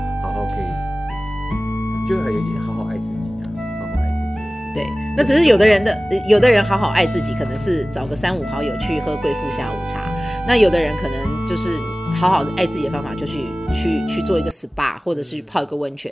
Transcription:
Already playing: upright bass G1, steel-string acoustic guitar G2 D3 B3, clarinet G5
0.29 steel-string acoustic guitar B3
0.49 steel-string acoustic guitar D4
0.69 steel-string acoustic guitar D3
1.09 steel-string acoustic guitar A4, clarinet B5
1.50 upright bass A1, steel-string acoustic guitar A2, clarinet C#6
1.94 steel-string acoustic guitar A3
2.34 steel-string acoustic guitar E3
2.74 steel-string acoustic guitar C#4
3.14 steel-string acoustic guitar E2
3.54 steel-string acoustic guitar E4, clarinet E5
3.94 steel-string acoustic guitar D2, upright bass D2, clarinet F#5
4.35 steel-string acoustic guitar A3, clarinet A5
4.75 steel-string acoustic guitar D3, clarinet B5
4.96 clarinet A5
5.16 steel-string acoustic guitar E2, clarinet A5
5.57 steel-string acoustic guitar F#2, clarinet F#5
5.98 steel-string acoustic guitar G2
6.37 upright bass A1, steel-string acoustic guitar A2, clarinet E5
6.79 steel-string acoustic guitar G3
6.99 steel-string acoustic guitar A3
7.19 steel-string acoustic guitar D3
7.60 steel-string acoustic guitar C#3
8.00 steel-string acoustic guitar B2
8.40 steel-string acoustic guitar A2, clarinet E5
8.80 upright bass G1, steel-string acoustic guitar G2, harmonica B4, clarinet F#5
9.21 steel-string acoustic guitar B3, clarinet A5
9.61 steel-string acoustic guitar D3, clarinet G5
10.03 steel-string acoustic guitar E2
10.44 steel-string acoustic guitar F#2
10.85 steel-string acoustic guitar G2, clarinet B5
11.23 upright bass A1, steel-string acoustic guitar A2, harmonica A4, clarinet C#6
11.67 steel-string acoustic guitar A3
12.06 steel-string acoustic guitar E3
12.47 steel-string acoustic guitar C#4
12.87 steel-string acoustic guitar E2
13.26 steel-string acoustic guitar E4, harmonica A4
13.67 upright bass D2, steel-string acoustic guitar D2 A3 D4 F#4, harmonica F#5
14.08 harmonica E5

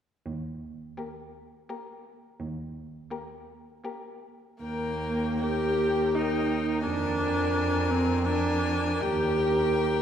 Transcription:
0.26 cello D#2
0.98 viola A#3, violin G4 A#4
1.69 viola A#3, violin G4 A#4
2.40 cello D#2
3.11 viola A#3, violin G4 A#4
3.84 viola A#3, violin G4 A#4
4.63 cello D#2, viola A#3, violin A#4 G5
5.42 viola G4, violin A#4 G5
6.15 viola D#4, violin A#4 G5
6.85 cello F2, viola D4, violin A#4 G#5
7.91 viola C4
8.26 viola D4, violin A#4 G#5
9.01 cello D#2, viola G4, violin A#4 G5

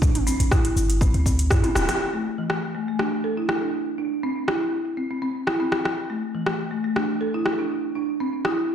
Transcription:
0.02 808-style bass A1, marimba D4, kick, shaker
0.15 closed hi-hat, mid tom, shaker
0.27 marimba C4, shaker
0.40 808-style bass A1, closed hi-hat, shaker
0.51 marimba E4, kick, cross-stick, shaker
0.65 closed hi-hat, shaker
0.76 808-style bass G1, shaker
0.90 closed hi-hat, shaker
1.01 marimba C4, kick, shaker
1.14 808-style bass D2, marimba C4, closed hi-hat, shaker
1.26 marimba C4, kick, shaker
1.39 closed hi-hat, shaker
1.50 808-style bass G2, marimba E4, kick, cross-stick, shaker
1.64 marimba C4, closed hi-hat, mid tom, shaker
1.75 808-style bass D1, cross-stick, mid tom, shaker
1.89 cross-stick, closed hi-hat, shaker
2.14 marimba A3
2.38 marimba E3
2.50 cross-stick
2.75 marimba A3
2.88 marimba A3
2.99 marimba D4, cross-stick
3.24 marimba A4
3.37 marimba E4
3.49 cross-stick
3.62 marimba D4
3.98 marimba D4
4.23 marimba C4
4.48 marimba E4, cross-stick
4.97 marimba C4
5.11 marimba C4
5.22 marimba C4
5.47 marimba E4, cross-stick
5.60 marimba C4
5.72 cross-stick
5.85 cross-stick
6.10 marimba A3
6.35 marimba E3
6.46 cross-stick
6.71 marimba A3
6.84 marimba A3
6.96 marimba D4, cross-stick
7.21 marimba A4
7.34 marimba E4
7.46 cross-stick
7.59 marimba D4
7.96 marimba D4
8.20 marimba C4
8.45 marimba E4, cross-stick

